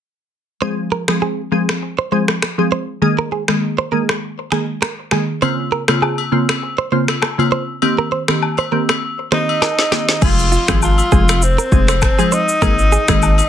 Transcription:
0.62 F3 G#3 C4 G#4 C5
0.92 A#4
1.08 F3 G#3 C4 G#4, finger snap, cross-stick
1.22 G#4
1.52 F3 G#3 C4 G#4
1.69 finger snap, cross-stick
1.99 C5
2.12 F3 G#3 C4 G#4 C5
2.28 finger snap, cross-stick
2.42 finger snap, cross-stick
2.58 F3 G#3 C4 G#4
2.72 C5
3.02 D#3 G#3 A#3 G#4
3.19 A#4
3.32 G#4
3.48 D#3 G#3 A#3 G#4, finger snap, cross-stick
3.78 C5
3.92 D#3 G#3 A#3 G#4 A#4
4.09 finger snap, cross-stick
4.52 D#3 G#3 A#3 G#4, finger snap, cross-stick
4.82 A#4, finger snap, cross-stick
5.11 D#3 G#3 A#3 G#4, finger snap, cross-stick
5.42 C#3 A#3 C4 F4 C5, high agogo
5.72 A#4
5.88 C#3 A#3 C4 F4, finger snap, cross-stick, high agogo
6.02 G#4, low woodblock
6.18 high agogo
6.32 C#3 A#3 C4 F4
6.49 finger snap, cross-stick, high agogo
6.78 C5
6.92 C#3 A#3 C4 F4 C5
7.08 finger snap, cross-stick, high agogo
7.22 finger snap, cross-stick, low woodblock
7.38 C#3 A#3 C4 F4, high agogo
7.52 C5
7.82 D#3 A#3 C4 G4, high agogo
7.99 A#4
8.12 C5
8.28 D#3 A#3 C4 G4, finger snap, cross-stick, high agogo
8.42 low woodblock
8.58 C5, high agogo
8.72 D#3 A#3 C4 G4 A#4
8.89 finger snap, cross-stick, high agogo
9.32 D#3 A#3 C4 D#4 G4 C5, finger snap, cross-stick
9.49 high agogo
9.62 A#4, snare, low woodblock
9.79 snare, high agogo
9.92 D#3 A#3 C4 G4, snare
10.09 snare
10.22 F1 F3 G#3 C4 F4 G#4, kick, crash, high agogo, shaker
10.39 shaker
10.52 F4, shaker
10.68 G#1 F3 G#3 C4 G#4, finger snap, kick, cross-stick, high agogo, shaker
10.82 F4, low woodblock, shaker
10.98 high agogo, shaker
11.12 F1 F3 G#3 C4 G#4, kick, shaker
11.29 finger snap, cross-stick, high agogo, shaker
11.42 C4, shaker
11.58 A#4, shaker
11.72 F1 F3 G#3 C4 G#4, kick, shaker
11.88 C5, finger snap, cross-stick, high agogo, shaker
12.02 C4, finger snap, kick, cross-stick, low woodblock, shaker
12.18 F3 G#3 C4 G#4, high agogo, shaker
12.32 D#4 C5, shaker
12.49 shaker
12.62 G#1 D#3 G#3 A#3 G#4 A#4, kick, high agogo, shaker
12.79 shaker
12.92 G#4, shaker
13.08 G#1 D#3 G#3 A#3 G#4, finger snap, kick, cross-stick, high agogo, shaker
13.22 low woodblock, shaker
13.38 high agogo, shaker

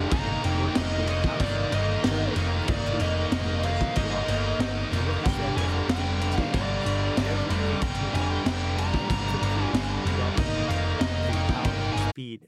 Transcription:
Already playing: G2 G3
0.09 G1 D#3 A#3 D#4 A#4 F5 A#5, kick, crash
0.43 F1 D#3 A#3 D#4 G5, crash
0.75 F1 D#3 A#3 D#4 D#5, snare, crash
1.07 D#3 A#3 D#4 D#5, crash
1.24 kick, snare
1.40 G1 D#3 A#3 D#4 D5, kick, crash
1.71 G1 D#3 A#3 D#4 D#5, crash
2.03 G1 D#3 A#3 D#4, snare, crash
2.36 F1 D#3 A#3 D#4, crash
2.68 G1 D#3 A#3 D#4 D5, kick, crash
3.00 F1 D#3 A#3 D#4 D#5, crash
3.31 F1 D#3 A#3 D#4, snare, crash
3.63 D#3 A#3 D#4 F5, crash
3.81 kick, snare
3.96 G1 D#3 A#3 D#4 D#5, kick, crash
4.28 G1 D#3 A#3 D#4, crash
4.59 G1 D#3 A#3 D#4, snare, crash
4.92 F1 D#3 A#3 D#4, crash
5.24 G1 G2 D3 G3 D5 G5 A#5, kick, crash
5.56 F1 G2 D3 G3 G#5, crash
5.88 F1 G2 D3 G3 G5, snare, crash
6.20 G2 D3 G3, crash
6.38 F5, kick, snare
6.53 G1 G2 D3 G3 D5, kick, crash
6.85 G1 G2 D3 G3, crash
7.17 G1 G2 D3 G3, snare, crash
7.49 F1 G2 D3 G3, crash
7.81 G1 G2 D3 G3 G5, kick, crash
8.12 F1 G2 D3 G3 G#5, crash
8.30 G5
8.44 F1 G2 D3 G3 G5, snare, crash
8.77 G2 D3 G3 A#5, crash
8.94 kick, snare
9.09 G1 G2 D3 G3, kick, crash
9.41 G1 G2 D3 G3, crash
9.63 G#5
9.73 G1 G2 D3 G3, snare, crash
10.05 F1 G2 D3 G3, crash
10.36 G1 D#3 A#3 D#4 A#4 D#5 F5, kick, crash
10.68 F1 D#3 A#3 D#4 F5, crash
10.99 F1 D#3 A#3 D#4 D#5, snare, crash
11.30 D#3 A#3 D#4 G5, crash
11.49 kick, snare
11.61 G1 D#3 A#3 D#4 G5, kick, crash
11.88 G5
11.93 G1 D#3 A#3 D#4 G#5
11.97 crash

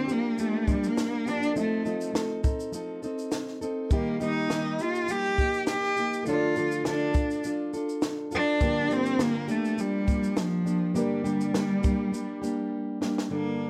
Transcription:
Already playing: G3 C4 F4 A#4
0.08 F3 A#3 D4 G4, shaker
0.12 A#3
0.38 F3 A3 A#3 D4 G4, shaker
0.67 F3 A#3 D4 G4, kick, shaker
0.71 G3
0.83 A#3, shaker
0.97 snare, shaker
1.26 F3 A#3 D4 G4, shaker
1.43 shaker
1.54 F3 A3 C4 D#4 F4 A4 D#5, shaker
1.60 A3
1.85 F3 C4 D#4 A4, shaker
2.01 shaker
2.13 F3 C4 D#4 A4, snare, shaker
2.44 C4 D#4 A4, kick, shaker
2.60 shaker
2.72 F3 C4 D#4 A4, shaker
3.03 C4 D#4 A4, shaker
3.19 shaker
3.32 snare, shaker
3.48 snare
3.61 C4 D#4 A4, shaker
3.89 D#3 G3 A#3 D#4 G4 D#5, kick, shaker
3.94 A#3
4.20 D#3 G3 A#3 D#4 G4, shaker
4.50 D#3 G3 A#3 D#4 G4, snare, shaker
4.79 D#4 F4 G4, shaker
4.83 A#3
4.95 shaker
5.08 G3 A#3 D#4 G4, shaker
5.38 A#3 D#4 G4, kick, shaker
5.54 shaker
5.67 G4, snare, shaker
5.83 snare
5.97 A#3 D#4 G4, shaker
6.13 shaker
6.24 D3 F3 A3 D4 F4, shaker
6.28 F4 A4 C#5
6.35 D5
6.56 D3 F3 D4 F4 A4, shaker
6.71 shaker
6.85 D3 F3 D4 F4 A4, snare, shaker
7.14 D4 F4 A4, kick, shaker
7.30 shaker
7.44 F3 D4 F4 A4, shaker
7.74 D4 F4 A4, shaker
7.89 shaker
8.02 snare, shaker
8.31 D4 F4 A4, shaker
8.59 G2 D3 F3 G3 A#3 D4 F4 G4, kick, shaker
8.63 A#4
8.90 G2 D3 F3 A#3 C4 D4 G4, shaker
9.06 shaker
9.18 G2 D3 F3 A#3 D4 G4, snare, shaker
9.23 A#3
9.48 F3 A3 A#3 D4 G4, shaker
9.65 shaker
9.78 F3 G3 A#3 D4 G4, shaker
10.06 F3 A#3 D4 G4, kick, shaker
10.23 shaker
10.37 F3, snare, shaker
10.65 F3 A#3 D4 G4, shaker
10.94 G2 D3 G3 A#3 D4 G4, shaker
10.98 A#4
11.24 G2 D3 G3 A#3 D4 G4, shaker
11.41 shaker
11.54 G2 D3 G3 A#3 D4 G4, snare, shaker
11.83 G3 A#3 D4 G4, kick, shaker
12.12 G3 A#3 D4 G4, shaker
12.42 G3 A#3 D4 G4, shaker
13.01 G3 A#3 D4 G4, snare
13.18 snare
13.30 G2 D3 G3 A#3 D4 A4

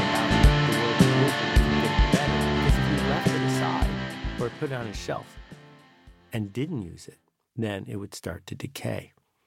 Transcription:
Already playing: D3
0.01 A3 D4 F4
0.15 closed hi-hat
0.29 A1 A3 D4 F4, snare
0.43 D3 A3 D4 F4, kick, closed hi-hat
0.71 D3 A3 D4 F4, closed hi-hat
0.85 A3 D4 F4
0.98 C3 D3 A3 D4 F4, snare, closed hi-hat
1.27 D3 A3 D4 F4, closed hi-hat
1.42 A3 D4 F4
1.56 D2, kick, closed hi-hat
1.69 A3 D4 F4
1.83 D3 A3 D4 F4, closed hi-hat
1.98 A3 D4 F4, kick
2.11 D3 A3 D4 F4, snare, closed hi-hat
2.26 D2 A3 D4 F4
2.41 closed hi-hat
2.53 A3 D4 F4
2.68 C2 C3 E3 G3 C4 E4, kick, closed hi-hat
2.96 E3 G3 C4 E4, closed hi-hat
3.11 G3 C4 E4
3.25 C3 E3 G3 C4 E4, snare, closed hi-hat
3.53 E3 G3 C4 E4, closed hi-hat
3.68 G3 C4 E4
3.82 C2, kick, closed hi-hat
3.96 G3 C4 E4
4.10 E3 G3 C4 E4, closed hi-hat
4.24 A1 G3 C4 E4, kick
4.38 C3 E3 G3 C4 E4, snare, closed hi-hat
4.52 G3 C4 E4, snare
4.66 closed hi-hat
4.80 G2 G3 C4 E4, snare
4.94 F2 F3 A3 C4 F4, kick, closed hi-hat
5.21 F3 A3 C4 F4, closed hi-hat
5.36 A3 C4 F4, kick
5.49 D3 F3 A3 C4 F4, snare, closed hi-hat
5.78 F3 A3 C4 F4, closed hi-hat
5.92 A3 C4 F4
6.07 F2, kick, closed hi-hat
6.21 A3 C4 F4
6.35 F3 A3 C4 F4, kick, closed hi-hat
6.49 A3 C4 F4
6.62 D2 F3 A3 C4 F4, snare, closed hi-hat
6.77 A3 C4 F4
6.92 E2, closed hi-hat
7.06 A3 C4 F4, snare

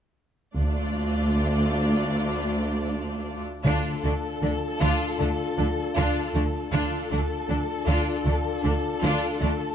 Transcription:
0.57 D2 A3 D4 F4 D5
3.64 D2 D3 D4 F4 A4
4.04 D2 D3 A3 D4
4.42 D2 D3 D4
4.80 D2 D3 D4 F4
5.19 D2 D3 A3 D4
5.57 D2 D3 D4
5.96 D2 D3 D4 F4
6.34 D2 D3 A3 D4
6.72 D2 D3 D4 F4 A4
7.11 D2 D3 A3 D4
7.49 D2 D3 D4
7.87 D2 D3 D4 F4
8.25 D2 D3 A3 D4
8.63 D2 D3 D4
9.02 D2 D3 D4 F4
9.40 D2 D3 A3 D4

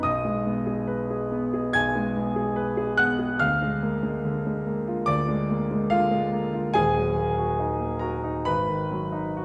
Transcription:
0.03 B1 D#5 D#6
0.25 G#3
0.46 B3
0.67 G#4
0.88 B4
1.11 G#4
1.32 B3
1.54 G#4
1.73 B1 G#5 G#6
1.95 G#3
2.17 B3
2.36 G#4
2.56 B4
2.77 G#4
2.97 B3 F#5 F#6
3.19 G#4
3.39 D2 F5 F6
3.62 G#3
3.83 A#3
4.03 G#3
4.25 D3
4.47 G#3
4.66 A#3
4.87 F4
5.06 D2 D5 D6
5.29 G#3
5.49 A#3
5.71 G#3
5.90 D3 F4 F5
6.11 G#3
6.32 A#3
6.54 F4
6.74 D#1 D#2 G#4 G#5
6.97 F#3
7.17 A#3
7.38 F#4
7.59 D#4
7.80 A#3
7.99 F#4 A#4 A#5
8.24 D#4
8.45 G#1 B4 B5
8.68 D#3
8.91 F#3
9.12 D#4
9.37 F#4

